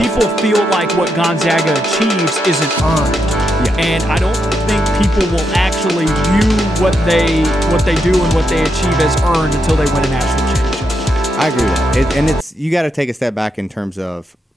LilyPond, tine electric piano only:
\new Staff \with { instrumentName = "Tine electric piano" } { \time 4/4 \key a \phrygian \tempo 4 = 174 <g a d' e' a'>4. <g a d' e' a'>2~ <g a d' e' a'>8 | <g a d' e' a'>4. <g a d' e' a'>4~ <g a d' e' a'>16 <g a d' e' a'>4~ <g a d' e' a'>16 | <g a d' e' a'>4. <g a d' e' a'>2~ <g a d' e' a'>8 | <g a d' e' a'>4. <g a d' e' a'>2~ <g a d' e' a'>8 |
<g a d' e' a'>4. <g a d' e' a'>2~ <g a d' e' a'>8 | <g a d' e' a'>4. <g a d' e' a'>2~ <g a d' e' a'>8 | <g c' e' f' a'>4. <g c' e' f' a'>2~ <g c' e' f' a'>8 | <g c' e' f' a'>4. <g c' e' f' a'>2~ <g c' e' f' a'>8 |
<g c' e' f' a'>4. <g c' e' f' a'>2~ <g c' e' f' a'>8 | }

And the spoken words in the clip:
people feel like what Gonzaga achieves isn't earned. Yeah. And I don't think people will actually view what they what they do and what they achieve as earned until they win a national championship. I agree with that. It, and it's you got to take a step back in terms of